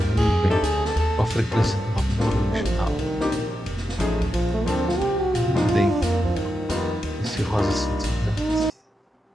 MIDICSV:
0, 0, Header, 1, 7, 480
1, 0, Start_track
1, 0, Key_signature, -2, "minor"
1, 0, Tempo, 336889
1, 409, Time_signature, 4, 2, 24, 8
1, 12396, End_track
2, 0, Start_track
2, 0, Title_t, "Alto saxophone"
2, 0, Program_c, 0, 65
2, 248, Note_on_c, 0, 68, 88
2, 689, Note_off_c, 0, 68, 0
2, 716, Note_on_c, 0, 69, 104
2, 910, Note_on_c, 0, 68, 90
2, 932, Note_off_c, 0, 69, 0
2, 1207, Note_off_c, 0, 68, 0
2, 1222, Note_on_c, 0, 69, 84
2, 1371, Note_off_c, 0, 69, 0
2, 1415, Note_on_c, 0, 69, 77
2, 1840, Note_off_c, 0, 69, 0
2, 12396, End_track
3, 0, Start_track
3, 0, Title_t, "Grand piano"
3, 0, Program_c, 1, 0
3, 704, Note_on_c, 1, 57, 74
3, 708, Note_on_c, 1, 60, 67
3, 717, Note_on_c, 1, 62, 67
3, 728, Note_on_c, 1, 63, 67
3, 735, Note_on_c, 1, 67, 81
3, 866, Note_off_c, 1, 57, 0
3, 868, Note_off_c, 1, 60, 0
3, 873, Note_off_c, 1, 62, 0
3, 878, Note_off_c, 1, 63, 0
3, 882, Note_off_c, 1, 67, 0
3, 2154, Note_on_c, 1, 43, 76
3, 2162, Note_on_c, 1, 58, 69
3, 2163, Note_on_c, 1, 60, 64
3, 2167, Note_on_c, 1, 62, 69
3, 2174, Note_on_c, 1, 65, 68
3, 2179, Note_on_c, 1, 69, 82
3, 2311, Note_off_c, 1, 43, 0
3, 2315, Note_off_c, 1, 58, 0
3, 2315, Note_off_c, 1, 60, 0
3, 2317, Note_off_c, 1, 62, 0
3, 2321, Note_off_c, 1, 65, 0
3, 2324, Note_off_c, 1, 69, 0
3, 3112, Note_on_c, 1, 58, 63
3, 3120, Note_on_c, 1, 60, 58
3, 3132, Note_on_c, 1, 62, 59
3, 3133, Note_on_c, 1, 65, 58
3, 3148, Note_on_c, 1, 69, 64
3, 3733, Note_off_c, 1, 58, 0
3, 3737, Note_off_c, 1, 60, 0
3, 3743, Note_off_c, 1, 62, 0
3, 3744, Note_off_c, 1, 65, 0
3, 3751, Note_off_c, 1, 69, 0
3, 4561, Note_on_c, 1, 58, 69
3, 4567, Note_on_c, 1, 60, 61
3, 4571, Note_on_c, 1, 62, 67
3, 4576, Note_on_c, 1, 63, 63
3, 4583, Note_on_c, 1, 67, 81
3, 4715, Note_off_c, 1, 58, 0
3, 4718, Note_off_c, 1, 60, 0
3, 4721, Note_off_c, 1, 62, 0
3, 4723, Note_off_c, 1, 63, 0
3, 4726, Note_off_c, 1, 67, 0
3, 5678, Note_on_c, 1, 53, 70
3, 5688, Note_on_c, 1, 57, 60
3, 5699, Note_on_c, 1, 61, 62
3, 5705, Note_on_c, 1, 63, 59
3, 5710, Note_on_c, 1, 68, 75
3, 5961, Note_off_c, 1, 53, 0
3, 5966, Note_off_c, 1, 57, 0
3, 5972, Note_off_c, 1, 61, 0
3, 5975, Note_off_c, 1, 63, 0
3, 5977, Note_off_c, 1, 68, 0
3, 6634, Note_on_c, 1, 53, 65
3, 6647, Note_on_c, 1, 58, 59
3, 6653, Note_on_c, 1, 60, 62
3, 6657, Note_on_c, 1, 62, 60
3, 6670, Note_on_c, 1, 69, 72
3, 6920, Note_off_c, 1, 53, 0
3, 6926, Note_off_c, 1, 58, 0
3, 6929, Note_off_c, 1, 60, 0
3, 6931, Note_off_c, 1, 62, 0
3, 6938, Note_off_c, 1, 69, 0
3, 7907, Note_on_c, 1, 53, 72
3, 7909, Note_on_c, 1, 56, 65
3, 7917, Note_on_c, 1, 60, 67
3, 7927, Note_on_c, 1, 65, 76
3, 7929, Note_on_c, 1, 62, 62
3, 8069, Note_off_c, 1, 53, 0
3, 8070, Note_off_c, 1, 56, 0
3, 8074, Note_off_c, 1, 60, 0
3, 8079, Note_off_c, 1, 65, 0
3, 8080, Note_off_c, 1, 62, 0
3, 9533, Note_on_c, 1, 55, 67
3, 9535, Note_on_c, 1, 58, 58
3, 9543, Note_on_c, 1, 59, 60
3, 9549, Note_on_c, 1, 63, 64
3, 9560, Note_on_c, 1, 65, 70
3, 9809, Note_off_c, 1, 55, 0
3, 9810, Note_off_c, 1, 58, 0
3, 9814, Note_off_c, 1, 59, 0
3, 9818, Note_off_c, 1, 63, 0
3, 9823, Note_off_c, 1, 65, 0
3, 10800, Note_on_c, 1, 55, 68
3, 10809, Note_on_c, 1, 58, 66
3, 10820, Note_on_c, 1, 62, 66
3, 10825, Note_on_c, 1, 63, 65
3, 10829, Note_on_c, 1, 65, 79
3, 11418, Note_off_c, 1, 55, 0
3, 11423, Note_off_c, 1, 58, 0
3, 11429, Note_off_c, 1, 62, 0
3, 11431, Note_off_c, 1, 63, 0
3, 11433, Note_off_c, 1, 65, 0
3, 12396, End_track
4, 0, Start_track
4, 0, Title_t, "Trombone"
4, 0, Program_c, 2, 57
4, 3311, Note_on_c, 2, 55, 72
4, 3578, Note_off_c, 2, 55, 0
4, 3587, Note_on_c, 2, 57, 88
4, 3775, Note_on_c, 2, 53, 75
4, 3797, Note_off_c, 2, 57, 0
4, 4075, Note_off_c, 2, 53, 0
4, 4083, Note_on_c, 2, 50, 82
4, 4265, Note_on_c, 2, 51, 78
4, 4287, Note_off_c, 2, 50, 0
4, 5046, Note_off_c, 2, 51, 0
4, 6177, Note_on_c, 2, 53, 81
4, 6460, Note_off_c, 2, 53, 0
4, 6471, Note_on_c, 2, 57, 86
4, 6658, Note_on_c, 2, 60, 81
4, 6679, Note_off_c, 2, 57, 0
4, 6946, Note_off_c, 2, 60, 0
4, 6955, Note_on_c, 2, 65, 90
4, 7112, Note_on_c, 2, 67, 94
4, 7133, Note_off_c, 2, 65, 0
4, 7433, Note_on_c, 2, 66, 92
4, 7455, Note_off_c, 2, 67, 0
4, 7635, Note_on_c, 2, 65, 79
4, 7656, Note_off_c, 2, 66, 0
4, 7931, Note_off_c, 2, 65, 0
4, 7937, Note_on_c, 2, 63, 91
4, 8118, Note_on_c, 2, 65, 100
4, 8140, Note_off_c, 2, 63, 0
4, 8419, Note_on_c, 2, 62, 90
4, 8441, Note_off_c, 2, 65, 0
4, 8604, Note_on_c, 2, 58, 80
4, 8625, Note_off_c, 2, 62, 0
4, 8884, Note_off_c, 2, 58, 0
4, 8893, Note_on_c, 2, 53, 81
4, 9071, Note_on_c, 2, 51, 73
4, 9092, Note_off_c, 2, 53, 0
4, 10502, Note_off_c, 2, 51, 0
4, 11934, Note_on_c, 2, 63, 98
4, 12396, Note_off_c, 2, 63, 0
4, 12396, End_track
5, 0, Start_track
5, 0, Title_t, "Upright bass"
5, 0, Program_c, 3, 32
5, 0, Note_on_c, 3, 39, 86
5, 386, Note_off_c, 3, 39, 0
5, 395, Note_on_c, 3, 41, 85
5, 867, Note_off_c, 3, 41, 0
5, 883, Note_on_c, 3, 38, 94
5, 1351, Note_off_c, 3, 38, 0
5, 1364, Note_on_c, 3, 39, 85
5, 1832, Note_off_c, 3, 39, 0
5, 1847, Note_on_c, 3, 41, 77
5, 2314, Note_off_c, 3, 41, 0
5, 2326, Note_on_c, 3, 43, 77
5, 2613, Note_off_c, 3, 43, 0
5, 2804, Note_on_c, 3, 36, 90
5, 3273, Note_off_c, 3, 36, 0
5, 3285, Note_on_c, 3, 34, 70
5, 3753, Note_off_c, 3, 34, 0
5, 3761, Note_on_c, 3, 33, 80
5, 4227, Note_off_c, 3, 33, 0
5, 4235, Note_on_c, 3, 36, 79
5, 4704, Note_off_c, 3, 36, 0
5, 4713, Note_on_c, 3, 34, 95
5, 5188, Note_off_c, 3, 34, 0
5, 5208, Note_on_c, 3, 29, 79
5, 5672, Note_off_c, 3, 29, 0
5, 5681, Note_on_c, 3, 33, 89
5, 6152, Note_off_c, 3, 33, 0
5, 6167, Note_on_c, 3, 34, 83
5, 6635, Note_off_c, 3, 34, 0
5, 6642, Note_on_c, 3, 38, 95
5, 7113, Note_off_c, 3, 38, 0
5, 7125, Note_on_c, 3, 36, 82
5, 7595, Note_off_c, 3, 36, 0
5, 7608, Note_on_c, 3, 41, 90
5, 8076, Note_off_c, 3, 41, 0
5, 8091, Note_on_c, 3, 38, 78
5, 8558, Note_off_c, 3, 38, 0
5, 8570, Note_on_c, 3, 41, 93
5, 9037, Note_off_c, 3, 41, 0
5, 9055, Note_on_c, 3, 43, 75
5, 9520, Note_off_c, 3, 43, 0
5, 9530, Note_on_c, 3, 41, 79
5, 9997, Note_off_c, 3, 41, 0
5, 10013, Note_on_c, 3, 39, 84
5, 10479, Note_off_c, 3, 39, 0
5, 10488, Note_on_c, 3, 38, 89
5, 10956, Note_off_c, 3, 38, 0
5, 10971, Note_on_c, 3, 36, 80
5, 11438, Note_off_c, 3, 36, 0
5, 11444, Note_on_c, 3, 34, 79
5, 11914, Note_off_c, 3, 34, 0
5, 11925, Note_on_c, 3, 33, 82
5, 12394, Note_off_c, 3, 33, 0
5, 12396, End_track
6, 0, Start_track
6, 0, Title_t, "Muted upright bass strokes"
6, 2638, Note_on_c, 9, 29, 36
6, 2781, Note_off_c, 9, 29, 0
6, 12396, End_track
7, 0, Start_track
7, 0, Title_t, "Drums"
7, 241, Note_on_c, 9, 36, 82
7, 244, Note_on_c, 9, 49, 77
7, 383, Note_off_c, 9, 36, 0
7, 387, Note_off_c, 9, 49, 0
7, 728, Note_on_c, 9, 51, 44
7, 871, Note_off_c, 9, 51, 0
7, 904, Note_on_c, 9, 44, 56
7, 904, Note_on_c, 9, 51, 74
7, 1047, Note_off_c, 9, 44, 0
7, 1047, Note_off_c, 9, 51, 0
7, 1207, Note_on_c, 9, 38, 42
7, 1349, Note_off_c, 9, 38, 0
7, 1375, Note_on_c, 9, 51, 59
7, 1517, Note_off_c, 9, 51, 0
7, 1856, Note_on_c, 9, 44, 54
7, 1856, Note_on_c, 9, 51, 77
7, 1998, Note_off_c, 9, 44, 0
7, 1998, Note_off_c, 9, 51, 0
7, 2161, Note_on_c, 9, 51, 46
7, 2304, Note_off_c, 9, 51, 0
7, 2335, Note_on_c, 9, 51, 57
7, 2478, Note_off_c, 9, 51, 0
7, 2818, Note_on_c, 9, 44, 57
7, 2818, Note_on_c, 9, 51, 67
7, 2961, Note_off_c, 9, 44, 0
7, 2961, Note_off_c, 9, 51, 0
7, 2974, Note_on_c, 9, 38, 29
7, 3116, Note_off_c, 9, 38, 0
7, 3132, Note_on_c, 9, 38, 42
7, 3275, Note_off_c, 9, 38, 0
7, 3294, Note_on_c, 9, 51, 54
7, 3437, Note_off_c, 9, 51, 0
7, 3780, Note_on_c, 9, 44, 58
7, 3780, Note_on_c, 9, 51, 68
7, 3923, Note_off_c, 9, 44, 0
7, 3923, Note_off_c, 9, 51, 0
7, 4086, Note_on_c, 9, 51, 44
7, 4228, Note_off_c, 9, 51, 0
7, 4255, Note_on_c, 9, 51, 58
7, 4398, Note_off_c, 9, 51, 0
7, 4562, Note_on_c, 9, 38, 36
7, 4704, Note_off_c, 9, 38, 0
7, 4731, Note_on_c, 9, 44, 51
7, 4731, Note_on_c, 9, 51, 64
7, 4873, Note_off_c, 9, 44, 0
7, 4873, Note_off_c, 9, 51, 0
7, 5216, Note_on_c, 9, 51, 58
7, 5358, Note_off_c, 9, 51, 0
7, 5371, Note_on_c, 9, 38, 30
7, 5514, Note_off_c, 9, 38, 0
7, 5539, Note_on_c, 9, 38, 44
7, 5682, Note_off_c, 9, 38, 0
7, 5696, Note_on_c, 9, 44, 60
7, 5696, Note_on_c, 9, 51, 69
7, 5838, Note_off_c, 9, 44, 0
7, 5838, Note_off_c, 9, 51, 0
7, 5999, Note_on_c, 9, 36, 51
7, 6005, Note_on_c, 9, 51, 47
7, 6142, Note_off_c, 9, 36, 0
7, 6148, Note_off_c, 9, 51, 0
7, 6178, Note_on_c, 9, 51, 66
7, 6320, Note_off_c, 9, 51, 0
7, 6658, Note_on_c, 9, 44, 51
7, 6658, Note_on_c, 9, 51, 68
7, 6801, Note_off_c, 9, 44, 0
7, 6801, Note_off_c, 9, 51, 0
7, 6963, Note_on_c, 9, 38, 39
7, 7106, Note_off_c, 9, 38, 0
7, 7143, Note_on_c, 9, 51, 54
7, 7285, Note_off_c, 9, 51, 0
7, 7619, Note_on_c, 9, 44, 52
7, 7619, Note_on_c, 9, 51, 66
7, 7761, Note_off_c, 9, 44, 0
7, 7761, Note_off_c, 9, 51, 0
7, 7926, Note_on_c, 9, 38, 41
7, 7927, Note_on_c, 9, 51, 45
7, 8068, Note_off_c, 9, 38, 0
7, 8070, Note_off_c, 9, 51, 0
7, 8099, Note_on_c, 9, 51, 63
7, 8241, Note_off_c, 9, 51, 0
7, 8577, Note_on_c, 9, 38, 36
7, 8579, Note_on_c, 9, 44, 63
7, 8579, Note_on_c, 9, 51, 71
7, 8720, Note_off_c, 9, 38, 0
7, 8721, Note_off_c, 9, 44, 0
7, 8721, Note_off_c, 9, 51, 0
7, 8885, Note_on_c, 9, 36, 54
7, 9027, Note_off_c, 9, 36, 0
7, 9065, Note_on_c, 9, 51, 58
7, 9207, Note_off_c, 9, 51, 0
7, 9538, Note_on_c, 9, 44, 61
7, 9538, Note_on_c, 9, 51, 73
7, 9681, Note_off_c, 9, 44, 0
7, 9681, Note_off_c, 9, 51, 0
7, 10011, Note_on_c, 9, 51, 65
7, 10154, Note_off_c, 9, 51, 0
7, 10321, Note_on_c, 9, 38, 55
7, 10463, Note_off_c, 9, 38, 0
7, 10498, Note_on_c, 9, 44, 55
7, 10498, Note_on_c, 9, 51, 70
7, 10640, Note_off_c, 9, 44, 0
7, 10640, Note_off_c, 9, 51, 0
7, 10806, Note_on_c, 9, 51, 46
7, 10948, Note_off_c, 9, 51, 0
7, 10977, Note_on_c, 9, 51, 54
7, 11120, Note_off_c, 9, 51, 0
7, 11452, Note_on_c, 9, 44, 54
7, 11452, Note_on_c, 9, 51, 74
7, 11594, Note_off_c, 9, 44, 0
7, 11594, Note_off_c, 9, 51, 0
7, 11928, Note_on_c, 9, 51, 63
7, 12070, Note_off_c, 9, 51, 0
7, 12090, Note_on_c, 9, 38, 30
7, 12232, Note_off_c, 9, 38, 0
7, 12248, Note_on_c, 9, 38, 44
7, 12391, Note_off_c, 9, 38, 0
7, 12396, End_track
0, 0, End_of_file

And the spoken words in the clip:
nuvem com a frequência do amor original. Inundem esse rosa cintilante.